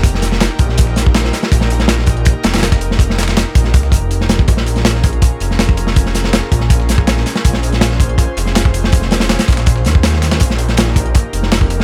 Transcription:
<<
  \new Staff \with { instrumentName = "Analog synth pad" } { \time 4/4 \key bes \dorian \tempo 4 = 162 << { bes'1~ | bes'1~ | bes'1 | bes'1~ |
bes'1 | c''1~ | c''1 | bes'1 | } \\ { <bes ees' g'>1~ | <bes ees' g'>1~ | <bes ees' g'>1 | <des' f' aes'>1~ |
<des' f' aes'>1~ | <des' f' aes'>1~ | <des' f' aes'>1 | <bes ees' g'>1 | } >> }
  \new Staff \with { instrumentName = "Detuned saw bass" } { \clef bass \time 4/4 \key bes \dorian f,,4 r8 bes,,2 r8 | bes,,2 r8 f,,4.~ | f,,4 r8 bes,,8 des,8 f,,4. | bes,,2 r8 f,,4.~ |
f,,4 r8 bes,,2 r8 | bes,,2 r8 f,,4.~ | f,,4 r8 bes,,4 ees,4. | bes,,2 r8 f,,4. | }
  \new DrumStaff \with { instrumentName = "Drums" } \drummode { \time 4/4 <hh bd>16 sn16 <hh sn>16 sn16 <hh sn>8 <hh bd>16 sn16 <hh bd>16 sn16 <hh sn>16 bd16 <hh sn>16 sn16 <hh sn>16 <hh sn>16 | <hh bd>16 sn16 hh16 <hh sn>16 <hh sn>16 sn16 <hh bd>16 hh16 <hh bd>8 <hh sn>16 <hh sn>32 <hh sn>32 <hh sn>16 <hh bd sn>16 hh16 sn16 | <hh bd>16 sn16 <hh sn>32 <hh sn>32 <hh sn>16 <hh sn>8 <hh bd>16 sn16 <hh bd>16 sn16 <hh bd>8 hh16 sn16 <hh sn>16 <hh bd>16 | <hh bd>16 sn16 hh16 <hh sn>16 <hh sn>16 sn16 <hh bd>16 hh16 <hh bd>8 hh16 sn16 <hh hho sn>16 bd16 hh16 sn16 |
<hh bd>16 sn16 <hh sn>16 sn16 <hh sn>8 <hh bd>16 sn16 <hh bd>16 sn16 <hh sn>16 bd16 <hh sn>16 sn16 <hh sn>16 <hh sn>16 | <hh bd>16 sn16 hh16 <hh sn>16 <hh sn>16 sn16 <hh bd>16 hh16 <hh bd>8 hh16 sn16 <hh hho sn>16 bd16 hh16 sn16 | <hh bd>16 sn16 <hh sn>16 <hh sn>16 <hh sn>16 <hh sn>16 <hh bd sn>32 <hh sn>32 <hh sn>16 <hh bd>16 sn16 <hh sn>16 bd16 <hh sn>16 sn16 <hh sn>16 <hh sn>16 | <hh bd>16 sn16 hh16 <hh sn>16 <hh sn>16 sn16 <hh bd>16 hh16 <hh bd>8 hh16 sn16 <hh hho sn>16 bd16 hh16 sn16 | }
>>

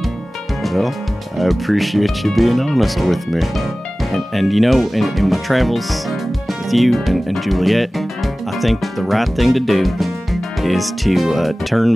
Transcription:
<<
  \new Staff \with { instrumentName = "Clean electric guitar" } { \time 4/4 \key ees \mixolydian \tempo 4 = 103 des''8 bes'16 aes'16 f'16 aes'8 r4. r16 ees''16 des''16~ | des''8 bes'16 aes'16 bes'16 des''8 r16 ees''8 f''8 \tuplet 3/2 { ees''8 des''4 } | r8 <g des' f'>16 r4 <g des' f'>16 <g des' f'>16 <g des' f'>16 r4 r16 <g des' g'>16 | r8 <g des' f'>16 r4 <g des' f'>16 r8 <g des' f'>16 r16 <g des' g'>16 r8. |
r8 <aes ees' f'>16 r4 <aes ees' f'>16 <aes ees' f'>16 <aes ees' f'>16 r4 r16 <aes ees' g'>16 | }
  \new Staff \with { instrumentName = "Horn section" } { \time 4/4 \key ees \mixolydian <f des' bes'>1 | <f des' bes'>8 r16 <f des' bes'>16 <f des' bes'>8 r16 <f des' bes'>16 <f des' bes'>8 r16 <f des' bes'>8 r8. | <bes bes'>16 r16 <des' des''>16 r16 <bes bes'>8 r8 <des' des''>16 <ees' ees''>16 r16 <des' des''>16 <bes bes'>8 r8 | r1 |
<bes bes'>16 r16 <c' c''>16 r16 <bes bes'>8 r8 <c' c''>16 <aes aes'>16 r16 <bes bes'>16 <c' c''>8 r8 | }
  \new Staff \with { instrumentName = "Clean electric guitar" } { \clef bass \time 4/4 \key ees \mixolydian bes16 r8 aes16 r8 aes16 r8 bes16 bes16 r8 aes16 aes16 r16 | r1 | bes16 r8 g16 r8 g16 r8 bes16 bes16 r8 g16 g16 r16 | bes16 r8 g16 r8 g16 r8 bes16 bes16 r8 g16 r16 f16 |
f16 r8 aes16 r8 aes16 r8 bes16 bes16 r8 aes16 aes16 r16 | }
  \new Staff \with { instrumentName = "Reed electric piano" } { \clef bass \time 4/4 \key ees \mixolydian <des f aes ees'>16 r2 <des f aes c'>16 r8 <des f aes ees'>16 r16 <des f aes c'>8 | <des f aes>8 r16 <des f aes>16 <des f aes>8 r16 <des f aes>16 <des f aes>8 r16 <des f aes>8 r8. | r16 <g bes>16 <des f g bes>8 r8 <des f g bes>16 r8 <des f g des'>8 r8. <des f g des'>8~ | <des f g des'>16 r2 r8. <bes g'>16 f'16 <g ees'>16 <f des'>16 |
r1 | }
  \new Staff \with { instrumentName = "Cello" } { \clef bass \time 4/4 \key ees \mixolydian bes,16 r8 des16 bes,16 bes,16 r16 aes,16 r16 f,16 f,8 r16 bes,16 g,16 aes,16 | bes,8 r16 bes,16 bes,8 r16 bes,16 bes,8 r16 bes,8 r8. | ees,16 r16 ees16 ees16 ees,16 r16 ees16 r16 ees8 r8 des16 des16 r16 des,16 | ees,16 r16 ees16 ees16 f16 r16 ees16 r16 des8 r4 bes,16 ees,16 |
f,16 r16 f16 f16 f,16 r16 f16 r16 ees8 r8 c16 c16 r16 ees,16 | }
  \new DrumStaff \with { instrumentName = "Drums" } \drummode { \time 4/4 <hh bd>8 hh16 <hh bd sn>16 sn8 <hh sn>16 <hh bd>16 hh16 sn16 <hh bd>16 hh16 sn16 hh16 <hh bd>16 hh16 | <cymc bd sn>8. <bd sn>16 <bd sn>8. <bd sn>16 <bd sn>8. <cymc bd sn>16 r4 | <cymc bd>16 hh16 hh16 <hh bd sn>16 sn16 hh16 <hh bd sn>16 hh16 <hh bd>16 <hh sn>16 hh16 <hh bd>16 sn16 hh16 hh16 hh16 | <hh bd>16 hh16 hh16 <hh bd sn>16 sn16 hh16 hh16 hh16 <hh bd>16 hh16 hh16 <hh bd>16 sn16 hh16 hh16 <hh bd>16 |
<hh bd>16 hh16 hh16 <hh bd sn>16 sn16 hh16 <hh bd sn>16 hh16 <hh bd>16 sn16 hh16 <hh bd>16 sn16 hh16 hh16 hh16 | }
>>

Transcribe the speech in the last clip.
Well, I appreciate you being honest with me. And and you know, in, in my travels with you and, and Juliet, I think the right thing to do is to uh, turn